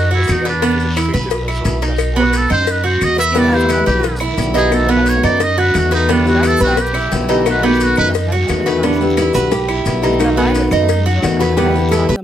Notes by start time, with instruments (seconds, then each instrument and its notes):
Already playing: upright bass F#2, cuban tres D#4, muted trumpet F#4
0.11 muted trumpet E4, cuban tres F#4, maracas
0.27 upright bass E2, muted trumpet D#4, cowbell, short guiro, claves, maracas
0.45 muted trumpet D4, cuban tres B4, cowbell, short guiro, maracas
0.62 cuban tres B3, cowbell, long guiro, maracas
0.80 maracas
0.96 cuban tres E4, cowbell, short guiro, claves, maracas
1.14 upright bass B1, cuban tres B4, short guiro, maracas
1.31 cowbell, long guiro, maracas
1.48 cuban tres E4, claves, maracas
1.65 upright bass B1, cowbell, short guiro, maracas
1.82 cuban tres D#4, cowbell, short guiro, maracas
1.98 cowbell, long guiro, claves, maracas
2.16 cuban tres B3, muted trumpet F#4, maracas
2.33 muted trumpet A4, cowbell, short guiro, maracas
2.50 upright bass F#2, cuban tres D#4, muted trumpet C5, short guiro, claves, maracas
2.67 muted trumpet B4, cowbell, long guiro, maracas
2.84 cuban tres F#4, muted trumpet C5, maracas
3.01 upright bass E2, muted trumpet D#5, cowbell, short guiro, claves, maracas
3.18 cuban tres B4, muted trumpet E5, cowbell, short guiro, maracas
3.34 steel-string acoustic guitar B2 D3 G3 B3 E4, cuban tres B3, cowbell, long guiro, maracas
3.38 muted trumpet D5
3.52 steel-string acoustic guitar D3 G3 B3 E4, muted trumpet C5, maracas
3.69 cuban tres E4, muted trumpet B4, cowbell, short guiro, claves, maracas
3.86 upright bass B1, muted trumpet G4, cuban tres B4, short guiro, maracas
4.03 muted steel-string acoustic guitar stroke, cowbell, long guiro, maracas
4.20 cuban tres E4, claves, maracas
4.37 upright bass B1, steel-string acoustic guitar D3 G3 B3 E4, cowbell, short guiro, maracas
4.54 steel-string acoustic guitar D3 G3 B3 E4, cuban tres D#4, muted trumpet G#4, cowbell, short guiro, maracas
4.70 steel-string acoustic guitar B2 D#3 A3 B3 F#4, muted trumpet A4, cowbell, long guiro, claves, maracas
4.88 steel-string acoustic guitar D#3 A3 B3 F#4, cuban tres B3, muted trumpet B4, maracas
5.06 muted trumpet C#5, cowbell, short guiro, maracas
5.23 upright bass F#2, cuban tres D#4, muted trumpet D5, short guiro, claves, maracas
5.39 muted trumpet D#5, muted steel-string acoustic guitar stroke, cowbell, long guiro, maracas
5.58 cuban tres F#4, muted trumpet B4, maracas
5.74 upright bass E2, steel-string acoustic guitar D#3 A3 B3 F#4, cowbell, short guiro, claves, maracas
5.78 muted trumpet F#4
5.91 steel-string acoustic guitar D#3 A3 B3 F#4, muted trumpet D#4, cuban tres B4, cowbell, short guiro, maracas
6.08 steel-string acoustic guitar B2 D3 G3 B3 E4, cuban tres B3, cowbell, long guiro, maracas
6.12 muted trumpet D4
6.25 steel-string acoustic guitar D3 G3 B3 E4, muted trumpet F#4, maracas
6.43 cuban tres E4, muted trumpet A4, cowbell, short guiro, claves, maracas
6.60 upright bass B1, muted trumpet F#4, cuban tres B4, short guiro, maracas
6.77 muted steel-string acoustic guitar stroke, cowbell, long guiro, maracas
6.82 muted trumpet G4
6.94 cuban tres E4, claves, maracas
7.11 upright bass B1, steel-string acoustic guitar D3 G3 B3 E4, cowbell, short guiro, maracas
7.28 steel-string acoustic guitar D3 G3 B3 E4, cuban tres D#4, cowbell, short guiro, maracas
7.45 steel-string acoustic guitar B2 D#3 A3 B3 F#4, muted trumpet B4, cowbell, long guiro, claves, maracas
7.62 steel-string acoustic guitar D#3 A3 B3 F#4, cuban tres B3, muted trumpet G4, maracas
7.80 muted trumpet F#4, cowbell, short guiro, maracas
7.97 upright bass F#2, cuban tres D#4, muted trumpet B4, short guiro, claves, maracas
8.14 muted steel-string acoustic guitar stroke, cowbell, long guiro, maracas
8.31 cuban tres F#4, maracas
8.48 upright bass E2, steel-string acoustic guitar D#3 A3 B3 F#4, cowbell, short guiro, claves, maracas
8.66 steel-string acoustic guitar D#3 A3 B3 F#4, cuban tres B4, cowbell, short guiro, maracas
8.83 steel-string acoustic guitar B2 D3 G3 B3 E4, cuban tres B3, nylon-string guitar D4, cowbell, long guiro, maracas
9.01 steel-string acoustic guitar D3 G3 B3 E4, maracas
9.17 cuban tres E4, nylon-string guitar E4, cowbell, short guiro, claves, maracas
9.34 upright bass B1, nylon-string guitar F#4, cuban tres B4, short guiro, maracas
9.51 nylon-string guitar G4, muted steel-string acoustic guitar stroke, cowbell, long guiro, maracas
9.68 cuban tres E4, claves, maracas
9.85 upright bass B1, steel-string acoustic guitar D3 G3 B3 E4, cowbell, short guiro, maracas
10.02 steel-string acoustic guitar D3 G3 B3 E4, cuban tres D#4, cowbell, short guiro, maracas
10.19 steel-string acoustic guitar B2 D#3 A3 B3 F#4, nylon-string guitar D#4, cowbell, long guiro, claves, maracas
10.36 steel-string acoustic guitar D#3 A3 B3 F#4, cuban tres B3, maracas
10.54 cowbell, short guiro, maracas
10.71 upright bass F#2, cuban tres D#4, short guiro, claves, maracas
10.88 muted steel-string acoustic guitar stroke, cowbell, long guiro, maracas
11.06 cuban tres F#4, maracas
11.22 upright bass E2, steel-string acoustic guitar D#3 A3 B3 F#4, nylon-string guitar F#4, cowbell, short guiro, claves, maracas
11.39 steel-string acoustic guitar D#3 A3 B3 F#4, cuban tres B4, cowbell, short guiro, maracas
11.56 steel-string acoustic guitar B2 D3 G3 B3 E4, cuban tres B3, nylon-string guitar G4, cowbell, long guiro, maracas
11.74 steel-string acoustic guitar D3 G3 B3 E4, maracas
11.91 cuban tres E4, nylon-string guitar A4, cowbell, short guiro, claves, maracas
12.09 upright bass B1, cuban tres B4, short guiro, maracas